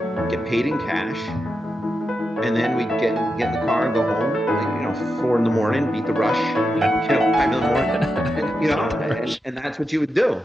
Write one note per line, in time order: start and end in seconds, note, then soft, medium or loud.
0.00 0.12 F#3 soft
0.00 0.13 A3 soft
0.16 0.35 E2 medium
0.16 0.36 E4 soft
0.16 0.68 A4 soft
0.16 0.67 C#5 medium
0.36 0.49 E3 soft
0.36 0.49 A3 soft
0.36 0.49 E4 soft
0.53 0.66 E3 soft
0.53 0.67 A3 soft
0.53 0.66 E4 soft
0.71 0.85 E3 soft
0.71 0.85 A3 soft
0.71 0.90 E4 soft
0.71 2.07 B4 medium
0.91 1.03 E3 soft
0.91 1.04 A3 soft
0.91 1.04 E4 soft
1.09 1.22 E3 soft
1.09 1.22 A3 soft
1.09 1.23 E4 soft
1.28 1.44 E2 soft
1.45 1.58 E3 soft
1.45 1.58 G#3 soft
1.45 1.58 E4 soft
1.63 1.76 E3 soft
1.63 1.76 G#3 soft
1.63 1.77 E4 soft
1.82 1.95 E3 soft
1.82 1.95 G#3 soft
1.82 1.95 E4 soft
2.00 2.13 E3 soft
2.00 2.13 G#3 soft
2.00 2.14 E4 soft
2.09 2.36 B4 medium
2.19 2.31 E3 soft
2.19 2.32 G#3 soft
2.19 2.32 E4 soft
2.36 2.54 A2 medium
2.36 2.55 E4 soft
2.36 2.62 A4 soft
2.36 2.60 C#5 medium
2.56 2.68 E3 soft
2.56 2.68 A3 soft
2.56 2.68 E4 soft
2.63 2.87 F#5 medium
2.73 2.85 E3 soft
2.73 2.85 A3 soft
2.73 2.86 E4 soft
2.90 3.03 E3 soft
2.90 3.03 A3 soft
2.90 3.03 E4 soft
2.90 3.15 A4 soft
2.90 3.15 C#5 medium
2.90 3.16 E5 medium
3.08 3.20 E3 soft
3.08 3.20 A3 soft
3.08 3.21 E4 soft
3.16 3.42 G#5 medium
3.25 3.37 E3 soft
3.25 3.38 A3 soft
3.25 3.38 E4 soft
3.41 3.59 E2 soft
3.41 3.55 F#5 medium
3.55 3.68 D5 medium
3.61 3.73 E3 soft
3.61 3.74 A3 soft
3.61 3.73 E4 soft
3.68 3.81 E5 medium
3.78 3.90 E3 soft
3.78 3.91 A3 soft
3.78 3.91 E4 soft
3.82 3.95 C#5 medium
3.95 4.08 E3 soft
3.95 4.08 A3 soft
3.95 4.08 E4 soft
3.95 4.08 D5 medium
4.08 4.21 B4 medium
4.13 4.25 E3 soft
4.13 4.26 A3 soft
4.13 4.26 E4 soft
4.21 4.34 C#5 medium
4.31 4.43 E3 soft
4.31 4.43 A3 soft
4.31 4.43 E4 soft
4.31 4.47 A4 medium
4.47 4.65 G#2 medium
4.47 6.14 E4 medium
4.47 6.14 G#4 medium
4.47 5.49 B4 medium
4.65 4.77 E3 soft
4.65 4.78 B3 soft
4.65 4.78 D4 soft
4.83 4.95 E3 soft
4.83 4.95 B3 soft
4.83 4.96 D4 soft
4.99 5.12 E3 soft
4.99 5.12 B3 soft
4.99 5.13 D4 soft
5.17 5.30 E3 soft
5.17 5.30 B3 soft
5.17 5.31 D4 soft
5.34 5.47 E3 soft
5.34 5.47 B3 soft
5.34 5.48 D4 soft
5.51 5.68 G#2 medium
5.68 5.81 E3 soft
5.68 5.82 B3 soft
5.68 5.82 D4 soft
5.86 5.99 E3 soft
5.86 5.99 B3 soft
5.86 6.00 D4 medium
6.04 6.16 E3 medium
6.04 6.17 B3 medium
6.04 6.17 D4 medium
6.16 6.29 C#5 medium
6.20 6.33 E3 soft
6.20 6.34 B3 soft
6.20 6.34 D4 medium
6.29 6.56 B4 medium
6.38 6.51 E3 medium
6.38 6.51 B3 soft
6.38 6.51 D4 medium
6.55 6.73 A2 medium
6.55 6.73 E4 medium
6.55 6.81 A4 medium
6.55 6.79 C#5 medium
6.73 6.86 E3 medium
6.73 6.86 A3 medium
6.73 6.87 E4 medium
6.81 7.08 F#5 medium
6.91 7.04 E3 soft
6.91 7.04 A3 soft
6.91 7.04 E4 medium
7.09 7.21 E3 medium
7.09 7.22 A3 soft
7.09 7.22 E4 soft
7.09 7.21 A4 medium
7.09 7.21 C#5 medium
7.09 7.22 E5 medium
7.20 7.34 F#5 medium
7.25 7.38 E3 soft
7.25 7.38 A3 soft
7.25 7.39 E4 medium
7.33 7.61 G#5 medium
7.44 7.56 E3 soft
7.44 7.57 A3 soft
7.44 7.57 E4 medium
7.62 7.79 D2 medium
7.62 7.74 A4 medium
7.62 7.74 D5 medium
7.62 7.75 F#5 medium
7.75 7.88 E5 medium
7.81 7.93 F#3 soft
7.81 7.94 A3 soft
7.81 7.94 D4 soft
7.88 8.04 D5 medium
7.99 8.11 F#3 soft
7.99 8.12 A3 soft
7.99 8.12 D4 soft
8.16 8.33 E2 medium
8.16 8.42 C#5 medium
8.35 8.48 E3 soft
8.35 8.47 G#3 soft
8.35 8.48 D4 soft
8.42 8.67 B4 medium
8.53 8.66 E3 soft
8.53 8.66 G#3 soft
8.53 8.66 D4 soft
8.70 8.88 A2 medium
8.70 8.89 C#4 soft
8.70 9.34 E4 soft
8.70 9.34 A4 medium
8.90 9.03 E3 soft
8.90 9.03 A3 soft
8.90 9.03 C#4 soft
9.09 9.21 E3 soft
9.09 9.21 A3 soft
9.09 9.22 C#4 soft
9.26 9.34 E3 soft
9.26 9.34 A3 soft
9.26 9.34 C#4 soft